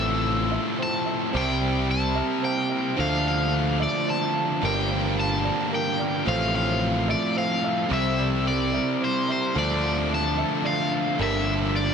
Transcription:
0.00 0.57 A1 loud
0.00 1.07 A2 medium
0.00 1.32 A2 loud
0.00 1.32 F3 loud
0.00 1.34 F3 medium
0.00 1.33 A3 loud
0.00 1.35 C4 loud
0.00 1.34 F4 loud
0.00 0.24 C5 medium
0.00 0.82 E5 loud
0.51 1.06 A4 medium
0.51 0.79 E5 medium
0.79 2.19 C4 medium
0.79 1.06 C5 medium
0.83 1.37 A5 medium
1.05 1.34 A4 medium
1.05 1.33 E5 medium
1.33 2.21 C2 loud
1.33 2.96 C3 medium
1.33 2.71 C3 medium
1.33 2.97 G3 loud
1.33 2.98 A#3 medium
1.33 2.98 C4 loud
1.33 2.98 E4 medium
1.33 2.98 E4 loud
1.33 2.98 G4 medium
1.33 1.88 C5 medium
1.33 4.61 C5 medium
1.37 1.91 G5 loud
1.61 2.99 G3 medium
1.89 2.99 E4 medium
1.89 2.41 A5 loud
2.15 2.70 A#4 medium
2.15 2.43 E5 medium
2.42 2.99 A#3 medium
2.42 2.70 C5 loud
2.42 3.00 G5 loud
2.69 2.99 A#4 medium
2.69 2.98 E5 medium
2.96 3.85 D2 loud
2.96 4.60 D3 loud
2.96 4.36 D3 medium
2.96 4.63 F3 loud
2.96 4.62 A3 loud
2.96 4.62 A3 medium
2.96 6.25 D4 medium
2.96 6.25 F4 medium
2.96 3.53 C5 medium
2.96 3.27 F5 loud
3.01 4.63 D4 loud
3.27 4.67 F3 medium
3.27 3.78 F5 loud
3.54 4.63 D4 medium
3.79 4.35 A4 medium
3.79 4.10 D5 loud
3.79 4.08 E5 loud
4.07 4.63 C4 medium
4.07 4.35 D5 loud
4.07 4.65 A5 loud
4.34 4.63 A4 medium
4.34 4.62 F5 medium
4.61 5.49 G1 loud
4.61 6.24 G2 loud
4.61 6.00 G2 medium
4.61 6.26 D3 loud
4.61 6.26 G3 loud
4.61 6.26 G3 medium
4.61 6.26 A#3 loud
4.61 6.27 D4 loud
4.61 5.17 A#4 medium
4.61 6.26 A#4 medium
4.65 5.15 G5 loud
4.90 6.28 F3 medium
5.18 6.28 F4 medium
5.18 5.70 A5 loud
5.44 6.00 A#4 medium
5.44 5.72 D5 medium
5.71 6.28 A#3 medium
5.71 5.99 A#4 loud
5.75 6.25 G5 loud
5.98 6.28 A#4 medium
5.98 6.27 D5 medium
6.25 7.14 A1 loud
6.25 7.89 A2 loud
6.25 7.89 F3 loud
6.25 7.90 A3 loud
6.25 7.92 C4 loud
6.25 6.82 C5 loud
6.25 6.55 F5 loud
6.29 7.65 A2 medium
6.29 7.92 F3 medium
6.29 11.18 C4 medium
6.29 7.91 F4 loud
6.29 7.92 A4 loud
6.55 7.92 F3 medium
6.55 7.10 F5 loud
7.08 7.63 A4 medium
7.08 7.38 D5 medium
7.08 7.36 E5 medium
7.36 8.78 C4 medium
7.36 7.64 C5 loud
7.36 7.89 F5 loud
7.63 7.92 A4 medium
7.63 7.91 E5 medium
7.89 8.78 C2 loud
7.89 9.53 C3 loud
7.89 9.29 C3 medium
7.89 9.54 G3 loud
7.89 9.55 C4 loud
7.89 9.55 E4 loud
7.89 9.55 A#4 medium
7.89 8.46 C5 medium
7.93 9.56 G3 medium
7.93 8.48 E5 medium
8.20 9.56 G3 medium
8.47 9.56 E4 medium
8.47 9.04 D5 medium
8.72 9.27 A#4 medium
8.72 9.01 E5 medium
9.01 9.56 A#3 medium
9.01 9.29 C5 loud
9.01 9.31 C5 medium
9.28 9.56 A#4 medium
9.28 9.58 C5 medium
9.28 9.56 E5 medium
9.55 10.42 D2 loud
9.55 11.18 D3 medium
9.55 10.93 D3 medium
9.55 11.20 F3 loud
9.55 11.93 F3 medium
9.55 11.20 A3 loud
9.55 11.93 D4 medium
9.55 11.19 A4 medium
9.55 10.10 C5 loud
9.55 10.14 D5 loud
9.59 11.20 D4 loud
9.83 11.23 F3 medium
10.10 11.20 D4 medium
10.15 10.66 A5 loud
10.37 10.91 A4 medium
10.37 10.65 E5 medium
10.64 11.20 C4 medium
10.64 10.92 D5 loud
10.64 11.17 F5 loud
10.91 11.20 A4 medium
10.91 11.20 F5 medium
11.18 11.93 G1 loud
11.18 11.93 G2 loud
11.18 11.93 G2 medium
11.18 11.93 D3 loud
11.18 11.93 G3 loud
11.18 11.93 A#3 medium
11.18 11.93 A#3 loud
11.18 11.93 D4 loud
11.18 11.93 G4 medium
11.18 11.74 A#4 loud
11.22 11.78 E5 loud
11.47 11.93 F3 medium
11.75 11.93 F4 medium
11.75 11.93 D5 medium

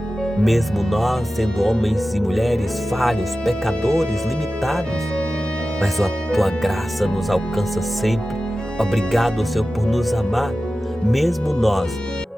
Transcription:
0.00 0.46 E1 medium
0.00 0.41 E2 soft
0.00 0.47 B2 soft
0.00 0.44 G#3 medium
0.00 0.47 G#3 soft
0.00 2.64 G#3 soft
0.00 0.08 F#4 soft
0.00 0.43 F#4 soft
0.00 0.30 G#4 soft
0.00 0.44 G#4 soft
0.00 0.45 G#4 medium
0.08 0.45 F#4 soft
0.43 2.69 D#2 medium
0.43 2.64 D#2 soft
0.43 1.18 F#3 medium
0.43 2.64 F#4 soft
0.43 1.19 F#4 medium
0.43 2.68 A#5 medium
0.82 1.40 A#2 soft
1.17 1.76 B2 soft
1.17 1.91 A#3 medium
1.17 1.91 A#4 medium
1.54 2.14 F#4 soft
1.90 2.52 A#4 soft
2.28 2.68 B3 medium
2.28 2.68 F#4 soft
2.28 2.69 B4 medium
2.66 4.83 C#2 medium
2.66 4.88 C#2 medium
2.66 6.99 B3 medium
2.66 4.85 E4 medium
2.66 4.86 G#4 medium
2.66 4.87 E5 medium
3.06 3.64 G#2 soft
3.42 4.00 B3 soft
3.79 4.37 G#4 medium
4.16 4.73 C#5 soft
4.51 4.87 G#4 medium
4.86 7.05 D#2 medium
4.86 7.00 D#2 medium
4.86 6.33 D#4 medium
4.86 9.39 F#4 medium
4.86 7.03 A4 medium
4.86 6.35 D#5 medium
5.24 5.82 D#3 soft
5.59 6.17 B3 soft
5.97 6.54 F#4 medium
6.31 7.01 A3 medium
6.31 6.90 A4 soft
6.31 7.07 A4 medium
6.69 7.04 F#4 medium
7.02 9.41 E1 medium
7.02 9.36 E2 medium
7.02 8.15 G#3 medium
7.02 11.81 B3 medium
7.02 9.40 G#4 medium
7.02 8.18 G#4 medium
7.42 8.02 B2 soft
7.78 8.43 B3 soft
8.18 8.60 G#3 medium
8.18 8.84 F#4 soft
8.18 8.59 G#4 medium
8.59 9.42 C#4 medium
8.59 9.24 G#4 soft
8.59 9.43 C#5 medium
9.00 9.40 F#4 soft
9.40 11.85 D#2 medium
9.40 11.81 D#2 medium
9.40 11.46 B3 medium
9.40 11.82 F#4 medium
9.40 11.04 B4 medium
9.40 11.86 A#5 medium
9.80 10.45 B2 soft
10.21 10.88 B3 soft
10.62 11.30 F#4 soft
11.05 11.86 B4 medium
11.05 11.71 B4 soft
11.46 11.85 F#4 soft
11.84 12.24 C#2 medium
11.84 12.24 E3 medium
11.84 12.24 B3 medium
11.84 12.24 E4 medium
11.84 12.24 G#4 medium
11.84 12.24 A#4 loud
12.06 12.24 C#4 medium

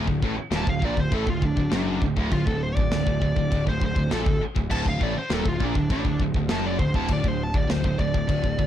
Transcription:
0.07 0.22 D1 medium
0.07 0.23 D2 medium
0.07 kick medium
0.22 0.37 A1 medium
0.22 0.36 A2 medium
0.22 kick medium
0.37 muted distorted electric guitar stroke medium
0.37 muted picked electric bass stroke soft
0.51 0.66 D#1 medium
0.51 0.66 D#2 loud
0.51 snare loud
0.51 china medium
0.56 0.69 A5 medium
0.66 0.81 D1 medium
0.66 0.80 D2 medium
0.66 0.83 F5 medium
0.66 kick medium
0.80 0.97 A#1 medium
0.80 0.95 A#2 loud
0.80 kick medium
0.85 0.99 D5 medium
0.96 1.11 D1 medium
0.96 1.11 D2 medium
0.96 kick medium
1.00 1.14 C5 medium
1.12 1.26 A1 medium
1.12 1.26 A2 loud
1.12 1.28 A4 medium
1.12 kick medium
1.12 china medium
1.26 1.41 D1 medium
1.26 1.40 D2 medium
1.26 1.45 F4 medium
1.26 kick medium
1.41 1.56 D1 medium
1.41 1.55 D2 medium
1.41 1.73 D4 medium
1.41 kick medium
1.56 1.70 D1 medium
1.56 1.70 D2 medium
1.56 kick medium
1.70 1.99 F#1 medium
1.70 2.00 F#2 loud
1.70 2.02 D4 loud
1.70 snare loud
1.70 china medium
1.74 2.02 F#2 loud
2.00 2.16 D1 medium
2.00 2.15 D2 medium
2.00 kick medium
2.06 2.18 D2 medium
2.16 2.31 D1 loud
2.16 2.31 D2 medium
2.16 kick medium
2.32 2.46 D1 medium
2.32 2.46 D2 medium
2.32 2.47 F4 loud
2.32 kick medium
2.32 china medium
2.46 2.75 D1 medium
2.46 2.71 D2 medium
2.46 2.61 A4 medium
2.46 kick medium
2.63 2.75 C5 medium
2.75 2.91 D1 medium
2.75 2.90 D2 medium
2.75 3.63 D5 medium
2.75 kick medium
2.92 3.06 D1 medium
2.92 3.05 D2 medium
2.92 snare loud
2.92 china medium
3.07 3.21 D1 medium
3.07 3.20 D2 medium
3.07 kick medium
3.21 3.36 D1 medium
3.21 3.35 D2 medium
3.21 kick medium
3.36 3.50 D1 medium
3.36 3.49 D2 medium
3.36 kick medium
3.50 3.66 D1 medium
3.50 3.65 D2 medium
3.50 kick medium
3.50 china medium
3.55 3.68 D2 medium
3.67 3.81 D1 medium
3.67 3.80 D2 medium
3.67 3.82 C5 medium
3.67 kick medium
3.81 3.96 D1 medium
3.81 3.94 D2 medium
3.81 kick medium
3.85 4.12 C5 medium
3.95 4.11 D1 medium
3.95 4.09 D2 medium
3.95 kick medium
4.09 4.25 A#1 medium
4.09 4.24 A#2 loud
4.09 4.41 A4 loud
4.09 snare loud
4.09 china medium
4.26 4.40 D1 medium
4.26 4.40 D2 medium
4.26 kick medium
4.41 muted distorted electric guitar stroke medium
4.41 muted picked electric bass stroke soft
4.55 4.70 D1 medium
4.55 4.68 D2 medium
4.55 kick medium
4.70 4.85 D1 medium
4.70 4.83 D2 loud
4.70 4.86 A5 loud
4.70 kick medium
4.70 china medium
4.70 crash medium
4.84 5.00 D1 medium
4.84 4.98 D2 medium
4.84 kick medium
4.89 5.03 F5 medium
4.99 5.15 A1 loud
4.99 5.14 A2 medium
4.99 kick medium
5.03 5.16 D5 medium
5.14 5.31 C5 medium
5.14 muted distorted electric guitar stroke medium
5.14 muted picked electric bass stroke soft
5.30 5.45 D#1 loud
5.30 5.44 D#2 loud
5.30 snare loud
5.30 china medium
5.34 5.47 A4 medium
5.44 5.60 D1 medium
5.44 5.59 D2 medium
5.44 5.65 F4 medium
5.44 kick medium
5.60 5.74 A#1 loud
5.60 5.74 A#2 loud
5.60 kick medium
5.65 5.91 D4 medium
5.75 5.89 D1 medium
5.75 5.90 D2 medium
5.75 kick medium
5.90 6.04 A1 medium
5.90 6.05 A2 loud
5.90 6.20 D4 loud
5.90 kick medium
5.90 china medium
6.05 6.19 D1 medium
6.05 6.19 D2 medium
6.05 kick medium
6.20 6.34 D1 medium
6.20 6.35 D2 medium
6.20 kick medium
6.34 6.48 D1 medium
6.34 6.50 D2 medium
6.34 kick medium
6.49 6.78 F#1 medium
6.49 6.79 F#2 loud
6.49 6.65 A5 loud
6.49 snare loud
6.49 china medium
6.66 6.79 D5 loud
6.79 6.93 D1 medium
6.79 6.95 D2 medium
6.79 6.94 C5 medium
6.79 kick medium
6.94 7.08 D1 medium
6.94 7.09 D2 loud
6.94 7.10 A5 loud
6.94 kick medium
7.08 7.23 D1 medium
7.08 7.24 D2 medium
7.08 kick medium
7.08 china medium
7.13 7.28 D5 loud
7.24 7.52 D1 medium
7.24 7.49 D2 medium
7.24 7.41 C5 medium
7.24 kick medium
7.43 7.56 A5 loud
7.54 7.68 D1 medium
7.54 7.69 D2 medium
7.54 7.69 D5 medium
7.54 kick medium
7.69 7.83 D1 medium
7.69 7.84 D2 medium
7.69 7.99 C5 medium
7.69 snare loud
7.69 china medium
7.84 7.98 D1 medium
7.84 7.99 D2 medium
7.84 kick medium
7.99 8.13 D1 medium
7.99 8.14 D2 medium
7.99 8.67 D5 loud
7.99 kick medium
8.14 8.28 D1 medium
8.14 8.28 D2 medium
8.14 kick medium
8.29 8.43 D1 medium
8.29 8.44 D2 medium
8.29 kick medium
8.29 china medium
8.44 8.58 D1 medium
8.44 8.58 D2 medium
8.44 kick medium
8.59 8.67 D1 medium
8.59 8.67 D2 medium
8.59 kick medium

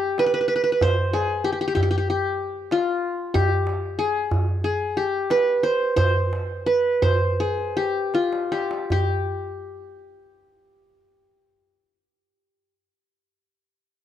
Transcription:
0.00 1.12 G4 medium
0.18 0.26 B4 medium
0.18 darbuka tek medium
0.26 0.33 B4 medium
0.34 0.40 B4 medium
0.41 0.48 B4 medium
0.48 0.55 B4 medium
0.56 0.63 B4 medium
0.64 0.72 B4 medium
0.72 0.88 B4 medium
0.81 1.88 C5 loud
0.81 darbuka dum medium
1.13 1.50 G#4 medium
1.13 darbuka tek medium
1.44 1.52 G4 medium
1.52 1.61 G4 medium
1.61 1.67 G4 medium
1.68 1.75 G4 medium
1.75 1.82 G4 medium
1.75 darbuka dum medium
1.83 1.90 G4 medium
1.91 1.97 G4 medium
1.98 2.09 G4 medium
2.09 3.34 G4 medium
2.09 darbuka ka soft
2.71 4.07 F4 medium
2.71 darbuka tek medium
3.34 4.05 G4 medium
3.34 darbuka dum medium
3.67 darbuka tek medium
3.99 4.64 G#4 medium
4.31 darbuka dum medium
4.64 5.03 G#4 medium
4.64 darbuka ka soft
4.97 6.22 G4 medium
5.30 5.69 B4 medium
5.30 darbuka tek medium
5.63 5.96 C5 medium
5.96 6.72 C5 loud
5.96 darbuka dum medium
6.33 darbuka tek medium
6.66 7.08 B4 medium
7.02 8.08 C5 medium
7.02 darbuka dum medium
7.40 7.83 G#4 medium
7.57 darbuka ka soft
7.77 8.51 G4 medium
8.14 9.49 F4 medium
8.14 darbuka tek medium
8.33 darbuka ka medium
8.52 8.91 G4 medium
8.52 darbuka tek medium
8.71 darbuka ka medium
8.90 12.73 G4 medium
8.90 darbuka dum medium

